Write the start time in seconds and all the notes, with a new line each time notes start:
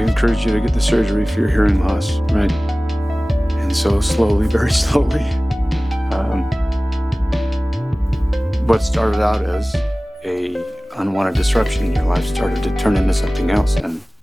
Already playing: D3 F#3 G3 B3
0.08 G1 E5, kick, closed hi-hat
0.28 closed hi-hat
0.48 closed hi-hat
0.68 G1, kick, closed hi-hat
0.88 D5, snare, closed hi-hat
1.08 closed hi-hat
1.28 G2, closed hi-hat
1.48 G1, kick
1.68 D2 G3 C4 E4, kick, closed hi-hat
1.89 C5, closed hi-hat
1.99 A2
2.09 D2, closed hi-hat
2.29 D2 E5, kick, closed hi-hat
2.49 snare, closed hi-hat
2.69 F#5, closed hi-hat
2.89 closed hi-hat
3.10 E5
3.30 D2 D5, kick, closed hi-hat
3.50 closed hi-hat
3.70 closed hi-hat
3.90 D2, kick, closed hi-hat
4.10 C5, snare, closed hi-hat
4.30 D2, kick, closed hi-hat
4.51 closed hi-hat
4.71 D2 E5, kick
4.91 C2 D4 E4, kick, closed hi-hat
5.11 E5, closed hi-hat
5.31 C2, closed hi-hat
5.50 C2 F#5, kick, closed hi-hat
5.71 snare, closed hi-hat
5.91 G5, closed hi-hat
6.12 closed hi-hat
6.32 F#5
6.52 C2 E5, kick, closed hi-hat
6.72 closed hi-hat
6.92 closed hi-hat
7.12 C2, kick, closed hi-hat
7.32 D5, snare, closed hi-hat
7.52 closed hi-hat
7.73 C3, closed hi-hat
7.93 C2, kick
8.13 C2, kick, closed hi-hat
8.33 C5, closed hi-hat
8.43 G2
8.53 C2, closed hi-hat
8.73 C2 E5, kick, closed hi-hat
8.93 snare, closed hi-hat
9.13 F#5, closed hi-hat
9.34 closed hi-hat
9.54 E5
9.74 D5, kick, snare
10.55 C5
11.15 E5
11.35 G1 D3 G3 B3 G4 F#5, kick, closed hi-hat
11.55 B4 E5, closed hi-hat
11.66 cross-stick
11.75 G1, closed hi-hat
11.95 G1 F#5, kick, closed hi-hat
12.16 B3, snare, closed hi-hat
12.35 G3 G5, closed hi-hat
12.56 closed hi-hat
12.76 B4 F#5
12.96 G1 E5 F#5, kick, closed hi-hat
13.16 B4, closed hi-hat
13.27 cross-stick
13.37 closed hi-hat
13.56 G1, kick, closed hi-hat
13.76 B3 D5, closed hi-hat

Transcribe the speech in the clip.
encouraged you to get the surgery for your hearing loss, right? And so slowly, very slowly, um, what started out as a unwanted disruption in your life started to turn into something else, and